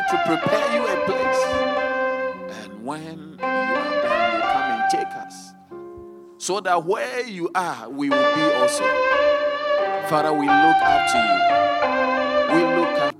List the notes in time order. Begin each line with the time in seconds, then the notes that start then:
Already playing: G5
0.09 F4 F5
0.37 F5
0.42 D4 D5
0.51 D4
0.60 D4
0.66 D4
0.75 D4 C5
0.81 D4
0.88 D4
0.95 D4
1.10 C4 C5
1.19 C4
1.25 C4
1.33 C4
1.40 C4 D5
1.47 C4
1.55 C4
1.62 C4
1.71 D5
1.77 C4 C5
3.40 C4 C5
3.75 D4 D5
4.05 F5
4.10 F4
4.40 G4 G5
8.11 D4 D5
8.18 D4
8.24 D4
8.34 D4
8.41 D4
8.48 D4
8.60 D4
8.78 C5
8.94 C5
9.10 D4 D5
9.43 D5
9.48 D5
9.78 G3 G4
9.82 G3 G4
9.94 G3
10.04 G3
10.11 G3
10.19 G3
10.40 A5
10.46 G4 G5, high woodblock
10.82 F4 F5
11.15 high woodblock, low woodblock
11.50 D4 D5
11.81 C4 C5, high woodblock
12.17 D5
12.49 C4 C5, high woodblock, low woodblock
12.82 D4 D5